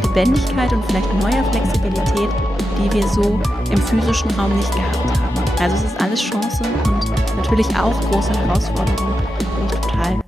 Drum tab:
HH |x-xxx---x--xx-o-|x-xxx---x--xx-o-|x-xxx---x--xx-o-|x-xxx---x--xx-o-|
SD |--------o-r-----|--------o--r----|--------o-r-----|--------o--r----|
BD |o--o--o---------|o--o--o------o--|o--o--o---------|o--o--o------o--|

HH |x-xxx---x--xx-o-|x-xxx---x--xx-o-|
SD |--------o-r-----|--------o--r----|
BD |o--o--o---------|o--o--o------o--|